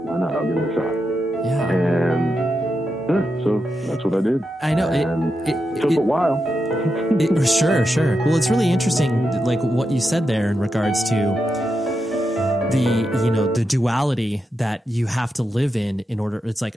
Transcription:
0.07 C#3 E5
0.31 E3 A3 A4 D#5
0.56 E3 A3 A4 B4
0.82 E3 A3 A4 C#5
1.07 E3 A3 A4
1.33 E3 A3 A4 E5
1.59 B2 D#5
1.85 F#3 B3 F#4
2.10 F#3 B3 F#4 F#5
2.37 C#3 E5
2.62 E3 A3 A4
2.87 E3 A3 A4 C#5
3.14 B2 B3 F#4 D#5
3.65 C#5
3.92 D#5
4.43 F#5
4.69 E2 E5
4.96 E3 B3 G#4
5.21 E3 B3 G#4 G#5
5.46 E3 B3 G#4 F#5
5.72 E3 B3 G#4
5.96 E3 B3 G#4
6.20 C#3 E5
6.46 E3 A3 A4 D#5
6.71 E3 A3 A4 B4
6.95 E3 A3 A4 C#5
7.22 E3 A3 A4
7.44 E3 A3 A4 E5
7.69 B2 D#5
7.95 F#3 B3 F#4
8.20 F#3 B3 F#4 G#5
8.46 B2 F#5
8.72 A3 B3 D#4
8.97 A3 B3 D#4 D#5
9.24 E3 E5
9.51 G#3 B3 E4
9.78 G#3 B3 E4
10.05 G#3 B3 E4
10.31 G#3 B3 E4
10.58 G#3 B3 E4
10.83 A2 F#5
11.09 A3 C#4 E4 E5
11.36 A3 C#4 E4 D5
11.48 F#5
11.60 A3 C#4 E4 E5
11.86 A3 C#4 E4 C#5
12.11 A3 C#4 E4 D5
12.36 G2 E5
12.49 D5
12.61 A3 C#4 E4 C#5
12.86 A3 C#4 E4 B4
13.12 A3 C#4 E4 A4
13.37 A3 C#4 E4

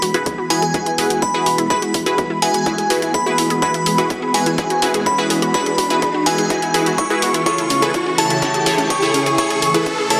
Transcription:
Already playing: E3 G#3 B3 F#4 B5, riser
0.02 E1 F#4, open hi-hat
0.14 E1 E4 F#4 G#4 B4, closed hi-hat
0.26 G#4, kick, closed hi-hat
0.38 F#4
0.50 E1 E4 F#4 G#4 B4 G#5, open hi-hat
0.62 E2 G#4, closed hi-hat
0.74 E4 F#4 G#4 B4, kick, closed hi-hat
0.86 E4, closed hi-hat
0.98 E1 E4 F#4 G#4 B4, open hi-hat
1.10 E2 F#4, closed hi-hat
1.22 E4 B5, kick, closed hi-hat
1.34 E4 F#4 G#4 B4
1.46 E1 F#4, open hi-hat
1.58 E1 E4, closed hi-hat
1.70 E4 F#4 G#4 B4 B5, kick, closed hi-hat
1.82 F#4, closed hi-hat
1.94 E2 E4, kick, open hi-hat
2.06 E1 E4 F#4 G#4 B4, closed hi-hat
2.18 F#4, kick, closed hi-hat
2.30 E4
2.42 E1 E4 F#4 G#4 B4 G#5, open hi-hat
2.54 E1 F#4, closed hi-hat
2.66 E4 F#4 G#4 B4, kick, closed hi-hat
2.78 G#4, closed hi-hat
2.90 G#1 E4 F#4 G#4 B4, open hi-hat
3.02 G#1 E4, closed hi-hat
3.14 G#4 B5, kick, closed hi-hat
3.26 E4 F#4 G#4 B4
3.38 E1 E4, open hi-hat
3.50 E1 G#4, closed hi-hat
3.62 E4 F#4 G#4 B4 B5, kick, closed hi-hat
3.74 E4, closed hi-hat
3.86 E1 G#4, open hi-hat
3.98 E1 E4 F#4 G#4 B4, closed hi-hat
4.10 E4, kick, closed hi-hat
4.22 G#4
4.34 E1 E4 F#4 G#4 B4 G#5, open hi-hat
4.46 E2 E4, closed hi-hat
4.58 E4 F#4 G#4 B4, kick, closed hi-hat
4.70 F#4, closed hi-hat
4.82 E1 E4 F#4 G#4 B4, open hi-hat
4.94 E2 G#4, closed hi-hat
5.06 F#4 B5, kick, closed hi-hat
5.18 E4 F#4 G#4 B4
5.30 E1 G#4, open hi-hat
5.42 E1 F#4, closed hi-hat
5.54 E4 F#4 G#4 B4 B5, kick, closed hi-hat
5.66 G#4, closed hi-hat
5.78 E2 F#4, kick, open hi-hat
5.90 E1 E4 F#4 G#4 B4, closed hi-hat
6.02 G#4, kick, closed hi-hat
6.14 F#4
6.26 E1 E4 F#4 G#4 B4 G#5, open hi-hat
6.38 E1 G#4, closed hi-hat
6.50 E4 F#4 G#4 B4, kick, closed hi-hat
6.62 E4, closed hi-hat
6.74 G#1 E4 F#4 G#4 B4, open hi-hat
6.86 G#1 F#4, closed hi-hat
6.98 E4 C#6, kick, closed hi-hat
7.10 E4 F#4 G#4 B4
7.22 E1 F#4, open hi-hat
7.34 E1 E4, closed hi-hat
7.46 C#3 E3 A3 E4 G#4 A4 C#5 C#6, kick, closed hi-hat
7.58 E4, closed hi-hat
7.70 A1 C#4, open hi-hat
7.82 A1 E4 G#4 A4 B4, closed hi-hat
7.94 E4, kick, closed hi-hat
8.06 C#4
8.18 A1 E4 G#4 A4 C#5 A5, open hi-hat
8.30 A2 E4, closed hi-hat
8.42 C#4 E4 G#4 A4 C#5, kick, closed hi-hat
8.54 G#4, closed hi-hat
8.66 A1 E4 G#4 A4 C#5, open hi-hat
8.78 A2 C#4, closed hi-hat
8.90 G#4 C#6, kick, closed hi-hat
9.02 E4 G#4 A4 C#5
9.14 A1 C#4, open hi-hat
9.26 A1 G#4, closed hi-hat
9.38 E4 G#4 A4 C#5 C#6, kick, closed hi-hat
9.50 C#4, closed hi-hat
9.62 A2 G#4, open hi-hat
9.74 A1 E4 G#4 A4 B4, closed hi-hat
9.86 C#4, kick, closed hi-hat
9.98 G#4
10.10 A1 E4 G#4 A4 C#5 A5, open hi-hat

